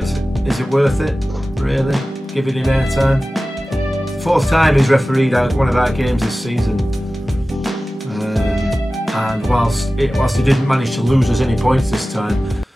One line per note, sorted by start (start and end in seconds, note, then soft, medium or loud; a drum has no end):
0.00 0.41 E1 loud
0.00 0.79 E3 medium
0.00 0.79 G3 medium
0.00 0.79 B3 medium
0.00 0.80 D4 medium
0.00 0.80 G4 loud
0.00 closed hi-hat medium
0.15 closed hi-hat medium
0.35 kick medium
0.35 closed hi-hat medium
0.50 snare loud
0.50 clap loud
0.50 closed hi-hat medium
0.72 closed hi-hat medium
0.84 1.48 G1 medium
0.84 1.69 E3 medium
0.84 1.69 G3 medium
0.84 1.69 B3 medium
0.84 1.70 D4 medium
0.84 1.70 G4 loud
0.84 kick medium
0.84 snare soft
0.84 closed hi-hat medium
1.07 kick loud
1.07 closed hi-hat soft
1.22 closed hi-hat medium
1.43 closed hi-hat soft
1.57 1.88 E1 medium
1.57 kick medium
1.57 closed hi-hat medium
1.77 2.58 E3 medium
1.77 2.58 G3 medium
1.77 2.59 B3 medium
1.77 2.59 D4 medium
1.77 2.60 G4 loud
1.77 closed hi-hat medium
1.93 snare loud
1.93 clap medium
1.93 closed hi-hat medium
2.15 closed hi-hat medium
2.29 closed hi-hat medium
2.49 closed hi-hat medium
2.64 2.96 E1 loud
2.64 3.64 E3 medium
2.64 3.65 G3 medium
2.64 3.65 B3 medium
2.64 3.65 D4 medium
2.64 3.66 G4 medium
2.64 3.17 E5 loud
2.64 kick loud
2.64 closed hi-hat medium
2.64 shaker medium
2.86 closed hi-hat medium
3.00 kick medium
3.00 closed hi-hat medium
3.00 shaker medium
3.21 3.34 G5 medium
3.21 closed hi-hat medium
3.21 shaker medium
3.36 3.68 E5 medium
3.36 snare loud
3.36 clap medium
3.36 closed hi-hat medium
3.36 shaker medium
3.57 muted upright bass stroke soft
3.57 closed hi-hat medium
3.70 4.34 G1 medium
3.70 4.55 E3 loud
3.70 4.55 G3 medium
3.70 4.56 B3 medium
3.70 4.56 D4 medium
3.70 4.56 G4 loud
3.70 4.04 D5 medium
3.70 kick medium
3.70 closed hi-hat medium
3.70 shaker soft
3.93 closed hi-hat soft
4.07 closed hi-hat medium
4.07 shaker medium
4.29 closed hi-hat soft
4.42 4.74 G1 medium
4.42 4.62 D5 medium
4.42 kick medium
4.42 closed hi-hat medium
4.42 shaker medium
4.63 5.10 E3 medium
4.63 5.11 G3 medium
4.63 5.11 B3 medium
4.63 5.12 D4 medium
4.63 5.12 G4 loud
4.63 kick loud
4.63 closed hi-hat medium
4.63 shaker soft
4.78 snare loud
4.78 clap medium
4.78 closed hi-hat medium
4.78 shaker medium
5.01 closed hi-hat medium
5.14 5.47 E3 medium
5.14 5.48 G3 medium
5.14 5.48 B3 medium
5.14 5.49 D4 medium
5.14 5.49 G4 medium
5.14 closed hi-hat medium
5.14 shaker soft
5.35 5.49 F#1 medium
5.35 closed hi-hat medium
5.35 shaker medium
5.50 6.12 E1 loud
5.50 6.50 E3 medium
5.50 6.50 G3 medium
5.50 6.51 B3 medium
5.50 6.51 D4 medium
5.50 6.52 G4 loud
5.50 kick loud
5.50 closed hi-hat medium
5.50 shaker medium
5.72 closed hi-hat medium
5.86 closed hi-hat medium
5.86 shaker medium
6.07 kick medium
6.07 closed hi-hat medium
6.07 shaker medium
6.22 snare loud
6.22 clap medium
6.22 closed hi-hat medium
6.22 shaker medium
6.43 closed hi-hat medium
6.55 7.20 G1 medium
6.55 7.40 E3 medium
6.55 7.40 G3 medium
6.55 7.41 B3 medium
6.55 7.41 D4 medium
6.55 7.42 G4 loud
6.55 kick loud
6.55 snare soft
6.55 closed hi-hat medium
6.55 shaker soft
6.79 kick loud
6.79 closed hi-hat soft
6.93 closed hi-hat medium
6.93 shaker medium
7.14 closed hi-hat soft
7.28 7.60 E1 medium
7.28 kick medium
7.28 closed hi-hat medium
7.28 shaker medium
7.48 8.29 E3 medium
7.48 8.30 G3 medium
7.48 8.30 B3 medium
7.48 8.30 D4 medium
7.48 8.31 G4 loud
7.48 closed hi-hat medium
7.48 shaker soft
7.64 snare loud
7.64 clap loud
7.64 closed hi-hat medium
7.64 shaker medium
7.87 closed hi-hat medium
8.00 closed hi-hat medium
8.00 shaker soft
8.21 closed hi-hat medium
8.21 shaker medium
8.35 8.67 E1 loud
8.35 9.36 E3 medium
8.35 9.36 G3 medium
8.35 9.36 B3 medium
8.35 9.37 D4 medium
8.35 9.37 G4 medium
8.35 8.89 E5 medium
8.35 kick loud
8.35 closed hi-hat medium
8.35 shaker medium
8.58 closed hi-hat medium
8.71 kick medium
8.71 closed hi-hat medium
8.71 shaker medium
8.92 9.06 G5 medium
8.92 closed hi-hat medium
8.92 shaker medium
9.07 9.39 E5 medium
9.07 snare loud
9.07 clap loud
9.07 closed hi-hat medium
9.07 shaker medium
9.29 muted upright bass stroke medium
9.29 closed hi-hat medium
9.41 10.06 G1 medium
9.41 10.26 E3 loud
9.41 10.27 G3 medium
9.41 10.27 B3 medium
9.41 10.27 D4 medium
9.41 10.28 G4 loud
9.41 9.75 D5 medium
9.41 kick medium
9.41 closed hi-hat medium
9.41 shaker soft
9.65 closed hi-hat soft
9.79 closed hi-hat medium
9.79 shaker medium
10.00 closed hi-hat soft
10.13 10.45 G1 loud
10.13 10.33 D5 medium
10.13 kick medium
10.13 closed hi-hat medium
10.13 shaker medium
10.34 10.82 E3 medium
10.34 10.82 G3 medium
10.34 10.82 B3 medium
10.34 10.83 D4 medium
10.34 10.83 G4 loud
10.34 kick medium
10.34 closed hi-hat medium
10.34 shaker soft
10.50 snare loud
10.50 clap loud
10.50 closed hi-hat medium
10.50 shaker medium
10.73 closed hi-hat medium
10.85 11.19 E3 medium
10.85 11.19 G3 medium
10.85 11.20 B3 medium
10.85 11.20 D4 medium
10.85 11.20 G4 medium
10.85 closed hi-hat medium
10.85 shaker soft
11.06 11.20 F#1 medium
11.06 closed hi-hat medium
11.06 shaker medium
11.22 11.84 E1 loud
11.22 12.22 E3 loud
11.22 12.22 G3 medium
11.22 12.22 B3 medium
11.22 12.23 D4 medium
11.22 12.23 G4 loud
11.22 kick loud
11.22 closed hi-hat medium
11.22 shaker medium
11.43 closed hi-hat medium
11.57 closed hi-hat medium
11.57 shaker medium
11.78 kick medium
11.78 closed hi-hat medium
11.78 shaker medium
11.93 snare loud
11.93 clap loud
11.93 closed hi-hat medium
11.93 shaker medium
12.15 closed hi-hat medium
12.27 12.63 G1 medium
12.27 12.63 E3 medium
12.27 12.63 G3 medium
12.27 12.63 B3 medium
12.27 12.63 D4 medium
12.27 12.63 G4 loud
12.27 kick medium
12.27 snare soft
12.27 closed hi-hat medium
12.27 shaker soft
12.50 kick loud
12.50 closed hi-hat soft
12.50 shaker soft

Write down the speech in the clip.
Is it, is it worth it, really? Giving him airtime? The fourth time he's refereed one of our games this season. Um, and whilst it, whilst he didn't manage to lose us any points this time,